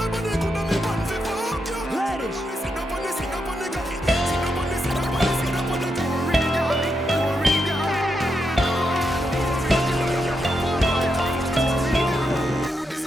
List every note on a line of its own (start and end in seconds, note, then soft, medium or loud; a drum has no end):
0.00 0.30 A1 medium
0.00 0.34 A2 medium
0.00 0.71 E3 medium
0.00 1.44 E3 medium
0.00 0.32 A3 medium
0.00 1.06 A3 medium
0.00 0.34 C4 medium
0.00 0.70 C4 medium
0.00 0.32 E4 medium
0.00 0.34 E4 medium
0.00 0.35 C5 medium
0.33 0.68 E2 medium
0.33 0.71 A3 medium
0.33 0.69 C4 medium
0.33 0.69 E4 medium
0.33 0.69 C5 medium
0.33 kick medium
0.33 closed hi-hat medium
0.70 1.06 A1 loud
0.70 1.47 A2 medium
0.70 1.47 E3 medium
0.70 1.46 A3 medium
0.70 1.46 C4 medium
0.70 1.45 E4 medium
0.70 1.45 C5 medium
0.70 snare loud
0.70 closed hi-hat medium
1.08 1.83 A3 medium
1.08 closed hi-hat soft
1.45 1.83 E3 medium
1.45 1.84 A3 soft
1.45 1.83 C4 soft
1.45 1.84 E4 soft
1.45 1.83 C5 medium
1.45 closed hi-hat medium
1.84 2.59 C3 medium
1.84 2.59 E3 medium
1.84 2.57 G3 medium
1.84 2.58 C4 medium
1.84 2.58 E4 medium
1.84 2.58 C5 medium
2.19 3.33 G3 medium
2.58 2.96 G3 medium
2.58 2.96 C4 medium
2.58 2.96 E4 medium
2.58 2.96 C5 medium
2.97 3.73 C3 medium
2.97 3.72 E3 medium
2.97 3.72 G3 medium
2.97 3.72 C4 medium
2.97 3.71 E4 medium
2.97 3.70 C5 medium
3.34 4.08 G3 medium
3.71 4.07 E3 medium
3.71 4.10 G3 soft
3.71 4.09 C4 soft
3.71 4.09 E4 medium
3.71 4.09 C5 soft
4.06 4.80 F1 medium
4.06 5.18 F2 medium
4.06 5.18 C3 medium
4.06 4.84 F3 medium
4.06 6.32 A4 medium
4.06 5.19 F5 medium
4.06 6.32 F5 medium
4.06 6.32 C6 medium
4.06 kick loud
4.06 crash loud
4.11 4.83 A3 medium
4.11 4.85 C4 medium
4.11 4.85 F4 medium
4.11 4.86 C5 medium
4.46 ride medium
4.84 5.19 C2 medium
4.84 5.22 A3 medium
4.84 5.22 C4 medium
4.84 5.22 F4 medium
4.84 5.22 C5 medium
4.84 ride medium
5.20 5.93 C2 medium
5.20 6.32 F2 medium
5.20 6.32 C3 medium
5.20 5.98 F3 medium
5.20 5.98 A3 medium
5.20 5.98 C4 medium
5.20 5.97 F4 medium
5.20 5.96 C5 medium
5.20 6.34 F5 medium
5.20 kick medium
5.20 snare loud
5.20 ride loud
5.59 ride medium
5.97 6.32 F1 medium
5.97 6.34 C4 soft
5.97 6.35 F4 soft
5.97 6.34 C5 soft
5.97 ride medium
6.32 7.05 E1 loud
6.32 7.43 E3 medium
6.32 7.07 G3 medium
6.32 7.09 C4 medium
6.32 7.09 E4 medium
6.32 8.56 G4 medium
6.32 7.10 C5 medium
6.32 8.56 E5 medium
6.32 6.69 E5 loud
6.32 12.67 C6 medium
6.32 kick loud
6.32 ride medium
6.70 7.08 D5 medium
6.70 ride medium
7.08 7.44 G1 medium
7.08 7.46 G3 medium
7.08 7.46 C4 medium
7.08 7.45 E4 medium
7.08 7.45 C5 medium
7.08 7.44 E5 medium
7.08 ride medium
7.45 8.17 G1 loud
7.45 8.22 E3 medium
7.45 8.21 G3 medium
7.45 8.23 C4 medium
7.45 8.21 E4 medium
7.45 8.21 C5 medium
7.45 8.26 G5 loud
7.45 kick medium
7.45 snare loud
7.45 ride loud
7.83 ride medium
8.20 8.55 E1 medium
8.20 8.58 C4 soft
8.20 8.59 E4 soft
8.20 8.59 C5 soft
8.20 ride medium
8.56 9.29 F1 medium
8.56 9.71 F2 loud
8.56 9.67 C3 loud
8.56 9.71 F3 medium
8.56 9.30 A3 medium
8.56 9.32 C4 medium
8.56 8.88 F4 medium
8.56 8.88 A4 medium
8.56 8.88 C5 medium
8.56 9.70 F5 loud
8.56 10.80 F5 medium
8.56 kick loud
8.56 crash medium
8.60 9.33 F4 medium
8.60 12.67 A4 medium
8.60 9.34 C5 medium
8.95 9.25 F4 medium
8.95 9.25 A4 medium
8.95 9.26 C5 medium
8.95 ride medium
9.32 9.67 C2 loud
9.32 9.70 A3 medium
9.32 9.69 C4 medium
9.32 9.93 F4 medium
9.32 9.69 F4 medium
9.32 9.93 A4 medium
9.32 9.93 C5 medium
9.32 9.69 C5 medium
9.32 ride medium
9.70 10.41 C2 medium
9.70 10.78 F2 medium
9.70 10.79 C3 medium
9.70 10.81 F3 medium
9.70 10.45 A3 medium
9.70 10.45 C4 medium
9.70 10.44 F4 medium
9.70 10.43 C5 medium
9.70 10.44 F5 medium
9.70 kick medium
9.70 snare loud
9.70 ride loud
10.06 10.37 F4 medium
10.06 10.37 A4 medium
10.06 10.37 D5 medium
10.06 ride medium
10.43 10.79 F1 medium
10.43 10.81 C4 soft
10.43 11.04 F4 medium
10.43 10.81 F4 medium
10.43 11.04 A4 medium
10.43 10.81 C5 medium
10.43 11.04 C5 medium
10.43 10.82 F5 medium
10.43 ride medium
10.79 11.52 F1 loud
10.79 11.90 F2 loud
10.79 11.91 C3 medium
10.79 11.56 F3 medium
10.79 11.53 A3 medium
10.79 11.55 C4 medium
10.79 11.56 F4 medium
10.79 12.67 C5 medium
10.79 11.56 C5 medium
10.79 11.19 E5 loud
10.79 kick loud
10.79 ride medium
11.19 11.49 F4 medium
11.19 11.49 A4 medium
11.19 11.50 C5 medium
11.19 11.54 F5 medium
11.19 ride medium
11.55 11.91 C2 medium
11.55 11.93 A3 medium
11.55 11.93 C4 medium
11.55 12.16 F4 medium
11.55 11.92 F4 medium
11.55 12.16 A4 medium
11.55 12.17 C5 medium
11.55 11.91 C5 medium
11.55 11.95 E5 medium
11.55 ride medium
11.93 12.64 C2 medium
11.93 12.67 F2 medium
11.93 12.67 C3 medium
11.93 12.67 F3 medium
11.93 12.67 A3 medium
11.93 12.67 C4 medium
11.93 12.67 F4 medium
11.93 12.65 C5 medium
11.93 12.67 F5 medium
11.93 kick medium
11.93 snare medium
12.12 snare medium
12.30 12.61 F4 medium
12.30 12.61 A4 medium
12.30 12.61 C5 medium
12.30 high tom medium
12.49 mid tom medium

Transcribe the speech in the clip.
about the good and me born for Ladies. Sit down on the, sit down on the, sit down on the cocky. Sit down on the, sit down on the, sit down on the. Boring girl, boring girl. No one, no boring girl. Yo, yo, yo, Paul Michael. Boring girl.